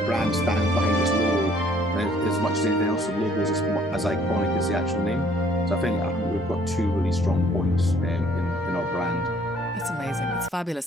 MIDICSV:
0, 0, Header, 1, 13, 480
1, 0, Start_track
1, 0, Key_signature, -2, "major"
1, 0, Tempo, 924499
1, 95, Time_signature, 4, 2, 24, 8
1, 1056, Tempo, 952381
1, 2016, Tempo, 1010101
1, 3936, Tempo, 1041667
1, 5090, End_track
2, 0, Start_track
2, 0, Title_t, "Flute"
2, 0, Program_c, 0, 73
2, 92, Note_on_c, 0, 86, 125
2, 814, Note_on_c, 0, 84, 91
2, 822, Note_off_c, 0, 86, 0
2, 1057, Note_on_c, 0, 82, 95
2, 1064, Note_off_c, 0, 84, 0
2, 1533, Note_on_c, 0, 75, 82
2, 1540, Note_off_c, 0, 82, 0
2, 2010, Note_off_c, 0, 75, 0
2, 2013, Note_on_c, 0, 79, 93
2, 2504, Note_on_c, 0, 77, 73
2, 2511, Note_off_c, 0, 79, 0
2, 3460, Note_off_c, 0, 77, 0
2, 5090, End_track
3, 0, Start_track
3, 0, Title_t, "Violin section"
3, 0, Program_c, 1, 48
3, 0, Note_on_c, 1, 84, 127
3, 73, Note_off_c, 1, 84, 0
3, 84, Note_on_c, 1, 86, 127
3, 796, Note_off_c, 1, 86, 0
3, 814, Note_on_c, 1, 84, 100
3, 1052, Note_on_c, 1, 82, 118
3, 1056, Note_off_c, 1, 84, 0
3, 1523, Note_on_c, 1, 75, 101
3, 1529, Note_off_c, 1, 82, 0
3, 2009, Note_on_c, 1, 79, 103
3, 2013, Note_off_c, 1, 75, 0
3, 2493, Note_on_c, 1, 77, 91
3, 2496, Note_off_c, 1, 79, 0
3, 3454, Note_off_c, 1, 77, 0
3, 4178, Note_on_c, 1, 62, 66
3, 4653, Note_off_c, 1, 62, 0
3, 4661, Note_on_c, 1, 62, 67
3, 5090, Note_off_c, 1, 62, 0
3, 5090, End_track
4, 0, Start_track
4, 0, Title_t, "Violin section"
4, 0, Program_c, 2, 48
4, 0, Note_on_c, 2, 84, 122
4, 77, Note_off_c, 2, 84, 0
4, 89, Note_on_c, 2, 86, 127
4, 798, Note_off_c, 2, 86, 0
4, 811, Note_on_c, 2, 84, 89
4, 1055, Note_off_c, 2, 84, 0
4, 1055, Note_on_c, 2, 82, 109
4, 1529, Note_on_c, 2, 75, 92
4, 1530, Note_off_c, 2, 82, 0
4, 2006, Note_off_c, 2, 75, 0
4, 2012, Note_on_c, 2, 79, 92
4, 2497, Note_off_c, 2, 79, 0
4, 2499, Note_on_c, 2, 77, 72
4, 3457, Note_off_c, 2, 77, 0
4, 3935, Note_on_c, 2, 74, 98
4, 4644, Note_off_c, 2, 74, 0
4, 4662, Note_on_c, 2, 72, 81
4, 4781, Note_off_c, 2, 72, 0
4, 4781, Note_on_c, 2, 69, 78
4, 4898, Note_on_c, 2, 70, 83
4, 4899, Note_off_c, 2, 69, 0
4, 5012, Note_on_c, 2, 74, 76
4, 5016, Note_off_c, 2, 70, 0
4, 5090, Note_off_c, 2, 74, 0
4, 5090, End_track
5, 0, Start_track
5, 0, Title_t, "Cor anglais"
5, 0, Program_c, 3, 69
5, 91, Note_on_c, 3, 69, 94
5, 1052, Note_on_c, 3, 70, 78
5, 1060, Note_off_c, 3, 69, 0
5, 2977, Note_on_c, 3, 69, 77
5, 2984, Note_off_c, 3, 70, 0
5, 3787, Note_off_c, 3, 69, 0
5, 3940, Note_on_c, 3, 70, 110
5, 4662, Note_on_c, 3, 81, 95
5, 4669, Note_off_c, 3, 70, 0
5, 4782, Note_on_c, 3, 77, 82
5, 4789, Note_off_c, 3, 81, 0
5, 4896, Note_off_c, 3, 77, 0
5, 4898, Note_on_c, 3, 79, 95
5, 5013, Note_on_c, 3, 70, 93
5, 5020, Note_off_c, 3, 79, 0
5, 5090, Note_off_c, 3, 70, 0
5, 5090, End_track
6, 0, Start_track
6, 0, Title_t, "Trumpet section"
6, 0, Program_c, 4, 61
6, 0, Note_on_c, 4, 72, 127
6, 74, Note_off_c, 4, 72, 0
6, 92, Note_on_c, 4, 74, 127
6, 724, Note_off_c, 4, 74, 0
6, 812, Note_on_c, 4, 72, 89
6, 1051, Note_off_c, 4, 72, 0
6, 1055, Note_on_c, 4, 70, 104
6, 1526, Note_on_c, 4, 63, 97
6, 1530, Note_off_c, 4, 70, 0
6, 2012, Note_on_c, 4, 67, 95
6, 2014, Note_off_c, 4, 63, 0
6, 2488, Note_off_c, 4, 67, 0
6, 2498, Note_on_c, 4, 65, 75
6, 3438, Note_off_c, 4, 65, 0
6, 5090, End_track
7, 0, Start_track
7, 0, Title_t, "Viola section"
7, 0, Program_c, 5, 48
7, 0, Note_on_c, 5, 63, 71
7, 0, Note_on_c, 5, 72, 69
7, 91, Note_on_c, 5, 57, 75
7, 93, Note_on_c, 5, 69, 80
7, 94, Note_off_c, 5, 72, 0
7, 95, Note_off_c, 5, 63, 0
7, 203, Note_off_c, 5, 57, 0
7, 204, Note_off_c, 5, 69, 0
7, 218, Note_on_c, 5, 60, 70
7, 219, Note_on_c, 5, 72, 72
7, 335, Note_off_c, 5, 60, 0
7, 336, Note_off_c, 5, 72, 0
7, 336, Note_on_c, 5, 57, 74
7, 336, Note_on_c, 5, 69, 76
7, 455, Note_off_c, 5, 57, 0
7, 455, Note_off_c, 5, 69, 0
7, 456, Note_on_c, 5, 60, 75
7, 459, Note_on_c, 5, 72, 73
7, 575, Note_on_c, 5, 69, 69
7, 576, Note_off_c, 5, 60, 0
7, 576, Note_on_c, 5, 57, 69
7, 577, Note_off_c, 5, 72, 0
7, 687, Note_off_c, 5, 69, 0
7, 688, Note_off_c, 5, 57, 0
7, 696, Note_on_c, 5, 60, 67
7, 696, Note_on_c, 5, 72, 68
7, 816, Note_off_c, 5, 60, 0
7, 816, Note_off_c, 5, 72, 0
7, 818, Note_on_c, 5, 69, 72
7, 820, Note_on_c, 5, 57, 70
7, 936, Note_on_c, 5, 60, 66
7, 938, Note_off_c, 5, 57, 0
7, 938, Note_off_c, 5, 69, 0
7, 938, Note_on_c, 5, 72, 65
7, 1052, Note_on_c, 5, 70, 67
7, 1056, Note_on_c, 5, 67, 65
7, 1057, Note_off_c, 5, 60, 0
7, 1058, Note_off_c, 5, 72, 0
7, 1164, Note_off_c, 5, 70, 0
7, 1166, Note_off_c, 5, 67, 0
7, 1171, Note_on_c, 5, 67, 63
7, 1174, Note_on_c, 5, 63, 61
7, 1285, Note_off_c, 5, 67, 0
7, 1291, Note_on_c, 5, 67, 61
7, 1291, Note_on_c, 5, 70, 66
7, 1293, Note_off_c, 5, 63, 0
7, 1408, Note_off_c, 5, 67, 0
7, 1411, Note_off_c, 5, 70, 0
7, 1414, Note_on_c, 5, 67, 60
7, 1416, Note_on_c, 5, 63, 60
7, 1526, Note_off_c, 5, 67, 0
7, 1531, Note_on_c, 5, 70, 65
7, 1532, Note_on_c, 5, 67, 65
7, 1533, Note_off_c, 5, 63, 0
7, 1642, Note_off_c, 5, 67, 0
7, 1642, Note_off_c, 5, 70, 0
7, 1646, Note_on_c, 5, 63, 60
7, 1648, Note_on_c, 5, 67, 62
7, 1761, Note_off_c, 5, 67, 0
7, 1767, Note_on_c, 5, 67, 60
7, 1767, Note_on_c, 5, 70, 62
7, 1768, Note_off_c, 5, 63, 0
7, 1890, Note_off_c, 5, 67, 0
7, 1890, Note_off_c, 5, 70, 0
7, 1896, Note_on_c, 5, 63, 62
7, 1898, Note_on_c, 5, 67, 58
7, 2017, Note_on_c, 5, 70, 64
7, 2018, Note_on_c, 5, 58, 64
7, 2019, Note_off_c, 5, 63, 0
7, 2020, Note_off_c, 5, 67, 0
7, 2129, Note_off_c, 5, 70, 0
7, 2130, Note_off_c, 5, 58, 0
7, 2141, Note_on_c, 5, 60, 59
7, 2141, Note_on_c, 5, 72, 60
7, 2261, Note_off_c, 5, 60, 0
7, 2261, Note_off_c, 5, 72, 0
7, 2262, Note_on_c, 5, 58, 60
7, 2262, Note_on_c, 5, 70, 63
7, 2382, Note_off_c, 5, 58, 0
7, 2382, Note_off_c, 5, 70, 0
7, 2382, Note_on_c, 5, 72, 64
7, 2384, Note_on_c, 5, 60, 65
7, 2499, Note_on_c, 5, 58, 62
7, 2501, Note_off_c, 5, 60, 0
7, 2501, Note_off_c, 5, 72, 0
7, 2501, Note_on_c, 5, 70, 63
7, 2609, Note_off_c, 5, 58, 0
7, 2610, Note_off_c, 5, 70, 0
7, 2622, Note_on_c, 5, 60, 58
7, 2624, Note_on_c, 5, 72, 61
7, 2736, Note_on_c, 5, 58, 64
7, 2738, Note_off_c, 5, 60, 0
7, 2738, Note_on_c, 5, 70, 68
7, 2739, Note_off_c, 5, 72, 0
7, 2853, Note_on_c, 5, 60, 59
7, 2854, Note_off_c, 5, 58, 0
7, 2854, Note_on_c, 5, 72, 60
7, 2855, Note_off_c, 5, 70, 0
7, 2970, Note_on_c, 5, 69, 57
7, 2972, Note_on_c, 5, 57, 63
7, 2973, Note_off_c, 5, 60, 0
7, 2974, Note_off_c, 5, 72, 0
7, 3084, Note_off_c, 5, 69, 0
7, 3085, Note_off_c, 5, 57, 0
7, 3087, Note_on_c, 5, 72, 58
7, 3090, Note_on_c, 5, 60, 56
7, 3213, Note_off_c, 5, 72, 0
7, 3214, Note_off_c, 5, 60, 0
7, 3215, Note_on_c, 5, 69, 59
7, 3216, Note_on_c, 5, 57, 62
7, 3334, Note_on_c, 5, 60, 61
7, 3335, Note_on_c, 5, 72, 59
7, 3337, Note_off_c, 5, 69, 0
7, 3338, Note_off_c, 5, 57, 0
7, 3452, Note_on_c, 5, 69, 62
7, 3454, Note_on_c, 5, 57, 65
7, 3456, Note_off_c, 5, 60, 0
7, 3456, Note_off_c, 5, 72, 0
7, 3565, Note_off_c, 5, 69, 0
7, 3566, Note_off_c, 5, 57, 0
7, 3574, Note_on_c, 5, 72, 57
7, 3577, Note_on_c, 5, 60, 59
7, 3693, Note_off_c, 5, 72, 0
7, 3695, Note_off_c, 5, 60, 0
7, 3696, Note_on_c, 5, 69, 63
7, 3698, Note_on_c, 5, 57, 62
7, 3814, Note_off_c, 5, 69, 0
7, 3816, Note_off_c, 5, 57, 0
7, 3819, Note_on_c, 5, 60, 56
7, 3819, Note_on_c, 5, 72, 58
7, 3939, Note_off_c, 5, 60, 0
7, 3939, Note_off_c, 5, 72, 0
7, 4182, Note_on_c, 5, 53, 62
7, 4182, Note_on_c, 5, 58, 64
7, 4655, Note_off_c, 5, 53, 0
7, 4655, Note_off_c, 5, 58, 0
7, 4661, Note_on_c, 5, 58, 64
7, 4663, Note_on_c, 5, 53, 64
7, 5090, Note_off_c, 5, 53, 0
7, 5090, Note_off_c, 5, 58, 0
7, 5090, End_track
8, 0, Start_track
8, 0, Title_t, "Clarinet"
8, 0, Program_c, 6, 71
8, 95, Note_on_c, 6, 60, 84
8, 1053, Note_on_c, 6, 63, 81
8, 1061, Note_off_c, 6, 60, 0
8, 2013, Note_on_c, 6, 60, 75
8, 2020, Note_off_c, 6, 63, 0
8, 3783, Note_off_c, 6, 60, 0
8, 5090, End_track
9, 0, Start_track
9, 0, Title_t, "French horn section"
9, 0, Program_c, 7, 60
9, 91, Note_on_c, 7, 57, 88
9, 91, Note_on_c, 7, 60, 93
9, 1035, Note_off_c, 7, 57, 0
9, 1035, Note_off_c, 7, 60, 0
9, 1051, Note_on_c, 7, 58, 74
9, 1053, Note_on_c, 7, 63, 80
9, 1528, Note_off_c, 7, 58, 0
9, 1529, Note_off_c, 7, 63, 0
9, 1534, Note_on_c, 7, 63, 76
9, 1537, Note_on_c, 7, 58, 74
9, 2009, Note_off_c, 7, 63, 0
9, 2010, Note_off_c, 7, 58, 0
9, 2021, Note_on_c, 7, 58, 75
9, 2025, Note_on_c, 7, 60, 68
9, 2490, Note_off_c, 7, 60, 0
9, 2492, Note_off_c, 7, 58, 0
9, 2496, Note_on_c, 7, 60, 71
9, 2499, Note_on_c, 7, 58, 71
9, 2962, Note_off_c, 7, 60, 0
9, 2964, Note_off_c, 7, 58, 0
9, 2974, Note_on_c, 7, 57, 75
9, 2975, Note_on_c, 7, 60, 74
9, 3770, Note_off_c, 7, 60, 0
9, 3785, Note_off_c, 7, 57, 0
9, 5090, End_track
10, 0, Start_track
10, 0, Title_t, "Cello section"
10, 0, Program_c, 8, 48
10, 0, Note_on_c, 8, 60, 99
10, 89, Note_on_c, 8, 62, 117
10, 92, Note_off_c, 8, 60, 0
10, 799, Note_off_c, 8, 62, 0
10, 811, Note_on_c, 8, 60, 80
10, 1050, Note_off_c, 8, 60, 0
10, 1052, Note_on_c, 8, 58, 87
10, 1528, Note_on_c, 8, 51, 90
10, 1529, Note_off_c, 8, 58, 0
10, 2015, Note_off_c, 8, 51, 0
10, 2015, Note_on_c, 8, 55, 89
10, 2489, Note_off_c, 8, 55, 0
10, 2500, Note_on_c, 8, 53, 72
10, 3458, Note_off_c, 8, 53, 0
10, 3937, Note_on_c, 8, 46, 80
10, 4365, Note_off_c, 8, 46, 0
10, 4421, Note_on_c, 8, 46, 67
10, 4843, Note_off_c, 8, 46, 0
10, 4899, Note_on_c, 8, 46, 73
10, 5090, Note_off_c, 8, 46, 0
10, 5090, End_track
11, 0, Start_track
11, 0, Title_t, "Bassoon"
11, 0, Program_c, 10, 70
11, 92, Note_on_c, 10, 53, 93
11, 1057, Note_on_c, 10, 51, 86
11, 1064, Note_off_c, 10, 53, 0
11, 2016, Note_on_c, 10, 53, 74
11, 2023, Note_off_c, 10, 51, 0
11, 3785, Note_off_c, 10, 53, 0
11, 5090, End_track
12, 0, Start_track
12, 0, Title_t, "Double bass section"
12, 0, Program_c, 11, 48
12, 90, Note_on_c, 11, 41, 95
12, 515, Note_off_c, 11, 41, 0
12, 570, Note_on_c, 11, 41, 86
12, 998, Note_off_c, 11, 41, 0
12, 1053, Note_on_c, 11, 43, 89
12, 1473, Note_off_c, 11, 43, 0
12, 1529, Note_on_c, 11, 43, 79
12, 1956, Note_off_c, 11, 43, 0
12, 2019, Note_on_c, 11, 41, 86
12, 2444, Note_off_c, 11, 41, 0
12, 2497, Note_on_c, 11, 41, 77
12, 2916, Note_off_c, 11, 41, 0
12, 2974, Note_on_c, 11, 41, 80
12, 3402, Note_off_c, 11, 41, 0
12, 3455, Note_on_c, 11, 41, 80
12, 3877, Note_off_c, 11, 41, 0
12, 3934, Note_on_c, 11, 34, 79
12, 4364, Note_off_c, 11, 34, 0
12, 4425, Note_on_c, 11, 34, 71
12, 4845, Note_off_c, 11, 34, 0
12, 4898, Note_on_c, 11, 34, 75
12, 5090, Note_off_c, 11, 34, 0
12, 5090, End_track
13, 0, Start_track
13, 0, Title_t, "Timpani"
13, 0, Program_c, 12, 47
13, 89, Note_on_c, 12, 41, 110
13, 792, Note_off_c, 12, 41, 0
13, 2015, Note_on_c, 12, 41, 112
13, 2716, Note_off_c, 12, 41, 0
13, 2972, Note_on_c, 12, 41, 44
13, 3000, Note_off_c, 12, 41, 0
13, 3006, Note_on_c, 12, 41, 43
13, 3036, Note_off_c, 12, 41, 0
13, 3042, Note_on_c, 12, 41, 46
13, 3072, Note_off_c, 12, 41, 0
13, 3077, Note_on_c, 12, 41, 49
13, 3107, Note_off_c, 12, 41, 0
13, 3112, Note_on_c, 12, 41, 49
13, 3140, Note_off_c, 12, 41, 0
13, 3146, Note_on_c, 12, 41, 54
13, 3178, Note_off_c, 12, 41, 0
13, 3183, Note_on_c, 12, 41, 56
13, 3214, Note_off_c, 12, 41, 0
13, 3219, Note_on_c, 12, 41, 52
13, 3249, Note_off_c, 12, 41, 0
13, 3255, Note_on_c, 12, 41, 56
13, 3285, Note_off_c, 12, 41, 0
13, 3291, Note_on_c, 12, 41, 60
13, 3322, Note_off_c, 12, 41, 0
13, 3328, Note_on_c, 12, 41, 64
13, 3355, Note_off_c, 12, 41, 0
13, 3361, Note_on_c, 12, 41, 65
13, 3392, Note_off_c, 12, 41, 0
13, 3398, Note_on_c, 12, 41, 66
13, 3426, Note_off_c, 12, 41, 0
13, 3432, Note_on_c, 12, 41, 72
13, 3463, Note_off_c, 12, 41, 0
13, 3468, Note_on_c, 12, 41, 74
13, 3495, Note_off_c, 12, 41, 0
13, 3501, Note_on_c, 12, 41, 73
13, 3525, Note_off_c, 12, 41, 0
13, 3531, Note_on_c, 12, 41, 79
13, 3561, Note_off_c, 12, 41, 0
13, 3566, Note_on_c, 12, 41, 87
13, 3593, Note_off_c, 12, 41, 0
13, 3599, Note_on_c, 12, 41, 90
13, 3629, Note_off_c, 12, 41, 0
13, 3635, Note_on_c, 12, 41, 95
13, 3663, Note_off_c, 12, 41, 0
13, 3669, Note_on_c, 12, 41, 104
13, 3699, Note_off_c, 12, 41, 0
13, 3704, Note_on_c, 12, 41, 97
13, 3733, Note_off_c, 12, 41, 0
13, 3739, Note_on_c, 12, 41, 108
13, 3770, Note_off_c, 12, 41, 0
13, 3776, Note_on_c, 12, 41, 112
13, 3802, Note_off_c, 12, 41, 0
13, 3808, Note_on_c, 12, 41, 118
13, 3837, Note_off_c, 12, 41, 0
13, 3843, Note_on_c, 12, 41, 114
13, 3876, Note_off_c, 12, 41, 0
13, 3881, Note_on_c, 12, 41, 111
13, 3914, Note_off_c, 12, 41, 0
13, 5090, End_track
0, 0, End_of_file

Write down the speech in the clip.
brand stands behind its logo, and as, as much as anything else, the logo is as, as iconic as the actual name. So I think I think we've got two really strong points um, in in our brand. That's amazing. It's fabulous.